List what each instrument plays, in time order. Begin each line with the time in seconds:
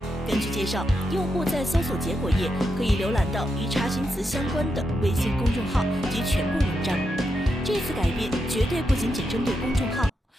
Already playing: fingered electric bass E1, overdriven electric guitar E2
0.03 open hi-hat
0.31 fingered electric bass C#2, overdriven electric guitar C#3, snare, open hi-hat
0.60 open hi-hat
0.89 fingered electric bass F#1, overdriven electric guitar F#2, kick, open hi-hat
1.17 open hi-hat
1.46 snare, open hi-hat
1.75 fingered electric bass E1, overdriven electric guitar E2, kick, open hi-hat
2.04 open hi-hat
2.32 fingered electric bass F#1, overdriven electric guitar F#2, kick, open hi-hat
2.60 snare, open hi-hat
2.89 fingered electric bass C#2, overdriven electric guitar C#3, kick, open hi-hat
3.18 kick, open hi-hat
3.47 open hi-hat
3.75 fingered electric bass F#1, overdriven electric guitar F#2, snare, open hi-hat
4.03 fingered electric bass F#1, overdriven electric guitar F#2, open hi-hat
4.32 fingered electric bass E1, overdriven electric guitar E2, snare
4.47 snare
4.61 high tom
4.75 high tom
4.89 mid tom
5.03 mid tom
5.17 fingered electric bass C2, overdriven electric guitar C3, floor tom
5.32 floor tom
5.46 fingered electric bass F#1, overdriven electric guitar F#2 C#3, kick, ride
5.75 fingered electric bass F#1, overdriven electric guitar F#2 C#3, electric slide guitar D#5, kick, ride
5.91 electric slide guitar C#5
6.03 fingered electric bass F#1, overdriven electric guitar F#2 C#3, electric slide guitar F#5, snare, ride
6.20 electric slide guitar D#5
6.32 fingered electric bass F#1, overdriven electric guitar F#2 C#3, electric slide guitar D#5, kick, ride
6.47 electric slide guitar C#5
6.60 fingered electric bass F#1, overdriven electric guitar F#2 D#3, electric slide guitar F#5, kick, ride
6.75 electric slide guitar D#5
6.89 overdriven electric guitar F#2 D#3, electric slide guitar D#5, ride
7.06 electric slide guitar C#5
7.18 fingered electric bass F#1, overdriven electric guitar F#2 C#3, electric slide guitar F#5, snare, ride
7.34 electric slide guitar D#5
7.46 fingered electric bass E1, overdriven electric guitar E2 B2, electric slide guitar E5, kick, ride
7.75 fingered electric bass E1, overdriven electric guitar E2 B2, ride
8.03 fingered electric bass E1, overdriven electric guitar E2 B2, kick, ride
8.31 fingered electric bass E1, overdriven electric guitar E2 B2, snare, ride
8.60 fingered electric bass E1, overdriven electric guitar E2 B2, kick, ride
8.89 fingered electric bass E1, overdriven electric guitar E2 C#3, kick, ride
9.17 fingered electric bass E1, overdriven electric guitar E2 C#3, ride
9.46 fingered electric bass E1, overdriven electric guitar E2 B2, electric slide guitar B5, snare, ride
9.63 electric slide guitar F#5
9.75 fingered electric bass G#1, overdriven electric guitar E2 B2, electric slide guitar E5, kick, ride
9.92 electric slide guitar C#5
10.03 fingered electric bass F#1, overdriven electric guitar F#2 C#3, kick, ride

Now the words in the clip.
根据介绍，用户在搜索结果页可以浏览到与查询词相关的微信公众号及全部文章。这次改变绝对不仅仅针对公众号，